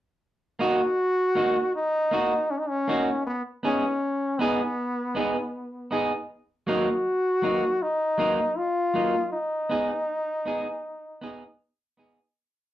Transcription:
0.59 A#3 D#4 F#4
1.35 A#3 D#4 F#4
1.75 D#4
2.11 A#3 D#4 F#4
2.51 C#4
2.60 D#4
2.69 C#4
2.88 A#3 D#4 F#4
3.27 B3
3.63 B3 C#4 D#4 G#4
4.39 B3 D#4 G#4
5.15 B3 D#4 G#4
5.91 B3 D#4 G#4
6.67 F#3 A#3 D#4 F#4
7.42 F#3 A#3 D#4
7.83 D#4
8.18 F#3 A#3 D#4
8.58 F4
8.94 F#3 A#3 D#4
9.33 D#4
9.70 B3 D#4 G#4
10.46 B3 D#4 G#4
11.21 B3 D#4 G#4
11.97 B3 D#4 G#4

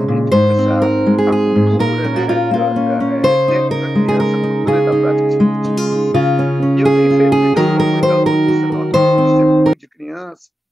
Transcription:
Already playing: C#3 G#3 D#4 C#5
0.08 A#2
0.32 G#2 C5
0.58 C4
0.82 A#4
1.06 G#3
1.18 G#4
1.32 G#4
1.56 G#2
1.79 A#2 A#4
2.04 C#4
2.16 F#4
2.29 F4
2.51 A#3 F4
2.76 C#4
3.00 C#4
3.23 C#3 C5
3.48 D#4
3.71 A#4
3.95 G#3
4.08 G#4
4.20 A#4
4.43 D#4
4.67 C#3 G#4
4.92 D#4
5.40 G#3
5.65 D#4
5.77 F4
5.92 D#4
6.14 C#3 F4
6.39 C#4
6.62 C#4
6.85 G#4
7.10 F4
7.32 G#4
7.56 D#3 F#3 D#4 F#4 A#4
7.80 A#4
8.03 C5
8.26 A#4
8.48 F#4
8.72 A#4
8.94 D#3 C5
9.18 C4
9.66 A#4

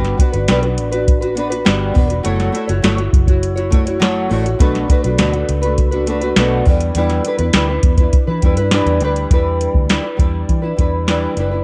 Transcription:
Already playing: G1 G3 B3 D4 F#4 B4
0.05 snare, closed hi-hat
0.17 B3 D4 F#4 B4, kick, closed hi-hat
0.32 G1 D4 F#4 B4, closed hi-hat
0.48 B1 G3 B3 D4 F#4 B4, snare, closed hi-hat
0.62 D4 F#4 B4, closed hi-hat
0.78 A1, closed hi-hat
0.91 D4 F#4 B4, closed hi-hat
1.08 kick, closed hi-hat
1.21 D4 F#4 B4, closed hi-hat
1.35 B3 D4 F#4 B4, closed hi-hat
1.50 D4 F#4 B4, closed hi-hat
1.65 G1 G3 B3 D4 F#4 B4, snare, closed hi-hat
1.94 E1 B3 D4 F#4 B4, kick, open hi-hat
2.09 D4 F#4 B4, closed hi-hat
2.23 F#1 F#3 A3 E4 F#4 C#5, closed hi-hat
2.40 snare, closed hi-hat
2.52 A3 E4 F#4 C#5, closed hi-hat
2.68 F#1 E4 F#4 C#5, closed hi-hat
2.82 G1 F#3 A3 E4 F#4 C#5, snare, closed hi-hat
2.97 F#4 C#5, closed hi-hat
3.01 E4
3.13 F#1, kick, closed hi-hat
3.27 E4 F#4 C#5, kick, closed hi-hat
3.43 closed hi-hat
3.56 E4 F#4 C#5, closed hi-hat
3.70 A3 E4 F#4 C#5, kick, closed hi-hat
3.86 E4 F#4 C#5, closed hi-hat
4.00 F#3 A3 E4 F#4 C#5, snare, closed hi-hat
4.30 A1 A3 E4 F#4 C#5, open hi-hat
4.44 E4 F#4 C#5, closed hi-hat
4.59 B1 B2 F#3 A3 D4 F#4 B4, kick, closed hi-hat
4.75 snare, closed hi-hat
4.88 A3 D4 F#4 B4, kick, closed hi-hat
5.04 B1 A3 D4 F#4 B4, closed hi-hat
5.18 D2 B2 F#3 A3 D4 F#4 B4, snare, closed hi-hat
5.32 A3 D4 F#4 B4, closed hi-hat
5.49 C#2, closed hi-hat
5.62 D4 F#4 B4, closed hi-hat
5.66 A3
5.78 kick, closed hi-hat
5.91 D4 F#4 B4, closed hi-hat
5.95 A3
6.06 A3 D4 F#4 B4, closed hi-hat
6.21 A3 D4 F#4 B4, closed hi-hat
6.36 B1 B2 F#3 A3 D4 F#4 B4, snare, closed hi-hat
6.65 E2 G3 D4 E4 B4, kick, open hi-hat
6.80 closed hi-hat
6.95 E2 E3 G3 D4 E4 B4, closed hi-hat
7.10 snare, closed hi-hat
7.24 G3 D4 E4 B4, closed hi-hat
7.39 E2 E4 B4, closed hi-hat
7.43 D4
7.53 D2 E3 G3 D4 E4 B4, snare, closed hi-hat
7.69 D4 E4 B4
7.83 E2, kick, closed hi-hat
7.97 E4 B4, kick, closed hi-hat
8.02 D4
8.13 kick, closed hi-hat
8.27 E3 D4 E4 B4
8.42 E2 G3 D4 E4 B4, kick, closed hi-hat
8.57 G2 E4 B4, closed hi-hat
8.61 D4
8.71 E3 G3 D4 E4 B4, snare, closed hi-hat
8.86 E2, closed hi-hat
9.01 D2 G3 D4 E4 B4, closed hi-hat
9.16 closed hi-hat
9.31 E2 E3 G3 D4 E4 B4, kick, closed hi-hat
9.61 closed hi-hat
9.74 D2, kick
9.89 E3 G3 D4 E4 B4, snare, closed hi-hat
10.03 D4 E4 B4
10.17 E2 G3 D4 E4, kick, closed hi-hat
10.21 B4
10.49 E3, kick, closed hi-hat
10.62 D4 E4 B4
10.77 E2 G3 D4 E4 B4, kick, closed hi-hat
11.07 E3 G3 D4 E4 B4, snare, closed hi-hat
11.36 F#1 G3 D4 E4 B4, closed hi-hat
11.51 D4 E4 B4

